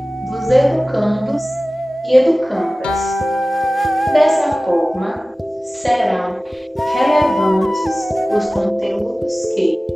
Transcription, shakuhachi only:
Already playing: F#5
0.74 D#5
0.85 E5
2.53 F#5
2.87 G5
6.78 B5
7.61 B5 C#6
7.86 G5
8.02 F#5
8.15 F#5
8.29 G5
8.43 F#5
8.53 B5

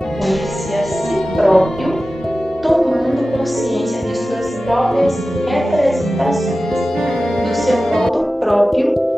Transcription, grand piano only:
0.04 D2
0.17 A#3
0.29 G#4
0.41 A#4
0.53 F5
0.65 G#5
0.77 A#4
0.90 F4
1.02 D#2
1.14 A#3
1.27 F#4
1.39 A#4
1.51 A#1
1.63 A#3
1.76 G#4
1.89 A#4
2.01 D#2
2.14 A#3
2.27 F#4
2.40 A#4
2.53 D#5
2.65 F#5
2.78 A#4
2.91 D#4
3.03 A#2
3.15 F4
3.28 C#4
3.41 F4
3.54 C#5
3.66 F4
3.79 C#4
3.91 F4
4.04 A2
4.16 F4
4.27 C4
4.40 F4
4.53 A#2
4.65 F4
4.78 A#4
4.91 F4
5.02 F2
5.15 G#4
5.27 C5
5.39 G#4
5.51 C5
5.64 G#4
5.76 C5
5.88 G#4
6.00 E2
6.13 G4
6.24 C5
6.37 G4
6.49 F2
6.61 G#4
6.73 C5
6.85 G#4
6.97 F2
7.09 G#4
7.21 D5
7.33 G#4
7.46 A#4
7.57 G#4
7.71 D5
7.82 G#4
7.94 F#2

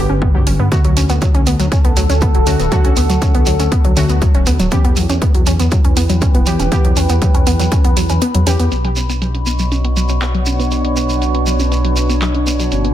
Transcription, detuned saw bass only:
0.10 G1
0.35 G2
0.47 G1
0.60 G2
0.85 D2
0.97 D2
1.10 D2
1.35 D2
1.47 D2
1.60 D2
1.85 D2
1.97 D2
2.10 D2
2.35 D1
2.47 D2
2.60 D1
2.85 D2
2.97 D2
3.10 D2
3.35 D2
3.47 D2
3.60 D2
3.85 D2
3.97 D2
4.10 D2
4.35 D1
4.47 D2
4.60 D1
4.85 E2
4.97 E2
5.10 E2
5.35 E2
5.47 E2
5.60 E2
5.85 E2
5.97 E2
6.10 E2
6.35 E1
6.47 E2
6.60 E1
6.85 E2
6.97 E2
7.10 E2
7.35 E2
7.47 E2
7.60 E2
7.85 E2
7.97 E2
8.10 E2
8.35 E2
8.47 E2
8.60 E2
8.72 B1
12.72 G1

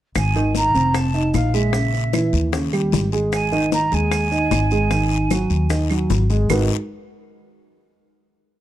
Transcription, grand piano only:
0.36 D#3 D#4
0.75 C4 C5
1.14 D#4 D#5
1.54 G#3 G#4
1.73 C#3 C#4
2.14 E3 E4
2.53 C#3 C#4
2.73 G3 G4
3.13 G#3 G#4
3.52 D#3 D#4
3.92 G#3 G#4
4.31 D#4 D#5
4.72 G#3 G#4
4.91 D#3 D#4
5.31 F#3 F#4
5.70 D#3 D#4
5.91 F#3 F#4
6.30 G#3 G#4
6.50 G#3 D#4 F#4 G#4 A#4 B4

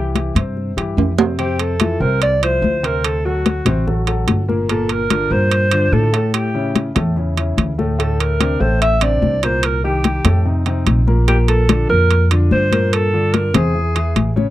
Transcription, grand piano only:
Already playing: E3 E4 G4
0.16 E3 E4 G4
0.36 C3 C4 C5
0.77 E3 E4 G4
1.18 C3 C4 C5
1.38 C3 C4 C5
1.80 E3 E4 F4
2.00 C3 C4 C5
2.42 F3 E4 F4
2.83 C3 C4 C5
3.25 F#3 F#4 A4
3.67 C3 C4 C5
3.87 F#3 F#4 A4
4.07 F#3 F#4 A4
4.48 A#2 A#3 A#4
4.69 A#2 A#3 A#4
5.11 D3 D4 F4
5.31 A#2 A#3 A#4
5.72 D3 D4 F4
6.13 A2 A3 A4
6.54 C#3 C#4 E4
6.95 A2 A3 A4
7.16 C#3 C#4 E4
7.37 C#3 C#4 E4
7.79 A2 A3 A4
7.99 A2 A3 A4
8.40 C3 C4 D4
8.60 A2 A3 A4
9.01 C3 C4 D4
9.43 A#2 A#3 A#4
9.84 D#3 D#4 G4
10.25 A2 A3 A4
10.45 C3 C4 D#4
10.66 C3 C4 D#4
11.07 A#2 A#3 A#4
11.28 A#2 A#3 A#4
11.69 D3 D4 F4
11.90 A#2 A#3 A#4
12.31 D3 D4 F4
12.72 A#2 A#3 A#4
13.14 D3 D4 F4
13.54 C3 C4 C5
13.75 E3 E4 G#4
13.95 E3 E4 G#4
14.36 C#3 C#4 C#5

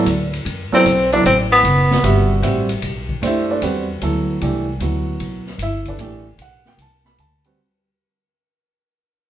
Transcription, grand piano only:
0.72 F#3 B3 E4 A4 D5
1.13 F#3 B3 E4 A4 D5
2.04 C3 G3 F#4 B4 E5
2.43 G3 C4 F#4 B4 E5
3.22 A3 D4 G4 C5
3.27 E4 E5
3.50 D4 A4 B4 D5
3.63 G3 C4 F#4 B4
4.02 F#3 B3 E4 A4
4.42 E3 A3 D4 G4
4.81 F#3 B3 E4 F#4
5.62 E4 E5
5.88 D4 A4 B4 D5
6.00 E3 A3 D4 G4
6.42 F#5
6.68 G5
6.82 A5
7.06 B5
7.20 A5
7.45 G3 C4 F#4 B4

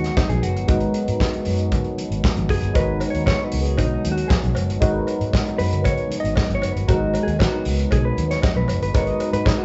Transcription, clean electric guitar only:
Already playing: F#4
0.17 D#4
0.29 G#4
0.43 F#4
2.50 G#4
2.76 B4
3.10 C#5
3.26 C#5
3.44 B4
3.61 G#4
3.78 D#4
4.12 F#4
4.28 G#4
5.58 B4
5.85 C#5
6.20 D#5
6.37 D#5
6.55 C#5
6.72 B4
6.89 F#4
7.23 G#4
7.40 F#4
7.92 G#4
8.05 B4
8.31 C#5
8.43 D#5
8.57 B4
8.83 B4
8.95 C#5
9.07 D#5
9.33 B4
9.46 G#4
9.58 F#4

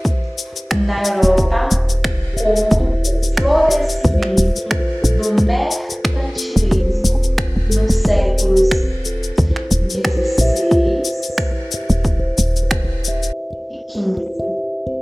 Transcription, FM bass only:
1.23 D#1
1.71 D#1
2.71 D#1
4.04 D#2
4.38 D#1
5.04 A#1
6.56 D#1
7.04 D#1
7.56 D#1
7.71 G#1
7.89 D#1
8.05 D#1
9.38 D#2
9.71 D#1
10.38 A#1
11.90 D#1
12.38 D#1

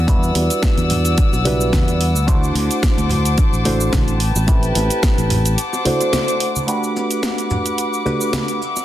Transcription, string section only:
Already playing: D5 F#5 E6
2.29 C5 A5 D6
4.21 B4 G5
5.58 C5 F#5 D6
6.68 B4 F#5 D6
8.61 G3 E5 F#5

